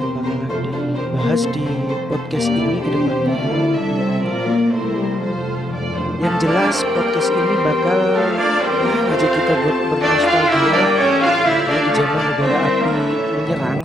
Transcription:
Already playing: C4
0.00 E1 E2 G4 A#4
0.24 G4 A#4 C5
0.48 F1 F2 A3 F4 A4 C5
0.72 D4 F4 A4 C5
0.95 E1 E2 C4 G4 A#4 C5
1.19 A#3 G4 A#4 C5
1.43 F1 F2 C4 A4 C5
1.64 A4 C5
1.88 F1 F2 A4 C5
2.10 A4 C5
2.33 F1 F2 A#3 G4 A#4 D5
2.58 E4 A4
2.82 E1 E2 D4 G4 C5
3.05 C4
3.28 D2 A3 F4 A4 D5
3.52 E4
3.76 C2 C3 D4 E4 A4 E5
3.98 C4
4.21 A#1 A#2 F3 F4 A#4 D5
4.46 A#3
4.70 C2 C3 A3 E4 A#4 C5
4.95 G3
5.20 F1 F2 F3 F4 A4 C5
5.29 F2
5.37 F2
5.46 F2
5.53 F2
5.61 F2
5.69 F2 D5
5.77 F2
5.85 F2
5.92 F2
5.96 C5
6.00 F2
6.08 F2
6.22 F2 F3 A3 F4 A4 C5 A5
6.46 A#3 D4 D5
6.70 F2 A3 C4 G4 A4 A#4 C5 D5 G5
6.94 G3 A#3 A#4
7.18 E2 G3 C4 G4 C5
7.43 A#4
7.67 G4 C5 G5
7.91 A#4
8.13 F2 F3 A3 F4 A4 C5 F5
8.37 A#3 D4 D5
8.59 E2 G3 C4 G4 A#4 C5 G5
8.83 G3 A#3 A#4
9.06 F2 A3 C4 F4 A4 C5 F5
9.30 A4
9.54 G4 A4 A5
9.77 F4
10.01 F2 A3 D4 A4 D5 G5
10.25 D4 F4 F5
10.48 G1 E4 G4 A#4 D5 E5
10.52 A#3
10.72 A#3 D4 D5
10.96 A1 A3 C#4 A4 C#5
11.20 D4 F4 F5
11.44 D2 C4 E4 F4 G4 D5 E5 F5
11.68 A#3 D4 D5
11.92 F1 F3 A3 F4 A4 D5 A5
11.96 D5
12.16 A#3 D4 D5
12.40 G1 A3 C4 E4 A#4 C5 D5 E5
12.79 G3 A#3 A#4
12.91 A1 A2 E3 A3 E4 A4 C#5 E5
13.00 A2
13.08 A2
13.17 A2
13.24 A2
13.33 A2
13.41 A2
13.48 A2
13.55 A2
13.62 A2
13.71 A2

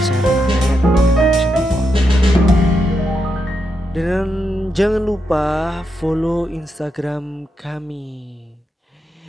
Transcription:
Already playing: G2 F4 F5
0.13 open hi-hat
0.24 C2 C4 C5, kick, open hi-hat
0.48 snare
0.61 cross-stick, closed hi-hat
0.83 F3 A#3 C#4 G#4
0.94 A#1 C#4 C#5, kick, open hi-hat
1.16 D#4 D#5
1.33 closed hi-hat
1.53 A#1 E4 E5, open hi-hat
1.70 C2, kick, open hi-hat
1.94 snare
2.09 snare
2.22 snare
2.35 F3 G#3 D#4 G4, mid tom
2.48 F1 F2 D#3 G#3 G4 F5, kick, crash
2.73 cymbal swell
2.90 A#4
2.98 D#5
3.06 G5
3.15 A#5
3.25 D#6
3.36 G6
3.47 A#6

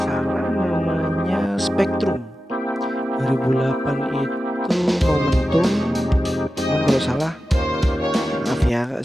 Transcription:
0.00 F2 G#3 C4 D#4 G4
1.57 F2 G#3 C4 D#4 G4
2.50 A#3 C4 E4 G4
4.71 snare
4.88 snare
5.01 F2 C3 G#3 D#4 G4 C5, kick, closed hi-hat
5.32 kick, closed hi-hat
5.50 C#5
5.64 snare, closed hi-hat, tambourine
5.95 closed hi-hat
6.12 kick
6.25 closed hi-hat
6.57 F2 G#3 C4 D#4 G4 D#5, closed hi-hat
6.88 snare, closed hi-hat, tambourine
7.20 closed hi-hat
7.51 D#3 A#3 C#4 F4 G4 C5, kick, closed hi-hat
7.82 kick, closed hi-hat
8.00 C#5
8.14 snare, closed hi-hat, tambourine
8.45 snare, closed hi-hat
8.62 kick

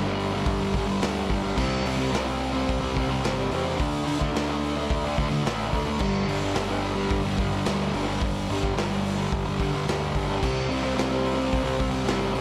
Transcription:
Already playing: G1 G2
0.04 D3 G3
0.20 open hi-hat
0.32 D3 G3
0.46 G1, kick, open hi-hat
0.61 D3 G3
0.73 G1 G2 D3 G3, kick, open hi-hat
0.87 D3 G3
0.99 D2 G2 D3 G3, snare, open hi-hat
1.28 G1 G2 D3 G3, kick, open hi-hat
1.42 D3 G3
1.56 C2 C3 G3 C4, kick, crash
1.83 C2 C3 G3 C4, open hi-hat
1.97 G3 C4
2.11 C2 C3 G3 C4, snare, open hi-hat
2.25 G3 C4
2.42 open hi-hat
2.52 G3 C4
2.69 C2, kick, open hi-hat
2.81 G3 C4
2.94 C2 C3 G3 C4, kick, open hi-hat
3.09 G3 C4
3.21 G1 C3 G3 C4, snare, open hi-hat
3.51 E2 C3 G3 C4, open hi-hat
3.64 G3 C4
3.76 D3 A3 D4, open hi-hat
3.80 D2, kick
4.04 D2 D3 A3 D4, open hi-hat
4.19 A3 D4, kick
4.32 D2 D3 A3 D4, open hi-hat
4.37 snare
4.49 A3 D4
4.63 open hi-hat
4.76 A3 D4
4.90 D2, kick, open hi-hat
5.04 A3 D4
5.16 D2 D3 A3 D4, kick, open hi-hat
5.29 A3 D4
5.44 A1 D3 A3 D4, snare, open hi-hat
5.71 D2 D3 A3 D4, kick, open hi-hat
5.86 A3 D4
5.99 G1 G2 D3 G3, kick, crash
6.26 G1 G2 D3 G3, open hi-hat
6.41 D3 G3
6.54 G1 G2 D3 G3, snare, open hi-hat
6.68 D3 G3
6.82 open hi-hat
6.95 D3 G3
7.10 G1, kick, open hi-hat
7.23 D3 G3
7.37 G1 G2 D3 G3, kick, open hi-hat
7.53 D3 G3
7.65 D2 G2 D3 G3, snare, open hi-hat
7.93 G1 G2 D3 G3, open hi-hat
8.06 D3 G3
8.20 G1 G2 D3 G3, kick, open hi-hat
8.48 G1 G2 D3 G3, open hi-hat
8.60 D3 G3, kick
8.74 G1 G2 D3 G3, open hi-hat
8.78 snare
8.88 D3 G3
9.05 open hi-hat
9.17 D3 G3
9.32 G1, kick, open hi-hat
9.46 D3 G3
9.58 G1 G2 D3 G3, kick, open hi-hat
9.72 D3 G3
9.85 D2 G2 D3 G3, snare, open hi-hat
10.13 G1 G2 D3 G3, kick, open hi-hat
10.26 D3 G3
10.40 C2 C3 G3 C4, kick, crash
10.68 C2 C3 G3 C4, open hi-hat
10.83 G3 C4
10.95 C3 G3 C4, open hi-hat
10.99 C2, snare
11.09 G3 C4
11.26 open hi-hat
11.35 G3 C4
11.53 C2, kick, open hi-hat
11.63 G3 C4
11.77 C2 C3 G3 C4, kick, open hi-hat
11.91 C4
11.96 G3
12.05 G1 C3 G3 C4, snare, open hi-hat
12.34 C2 C3 G3, open hi-hat

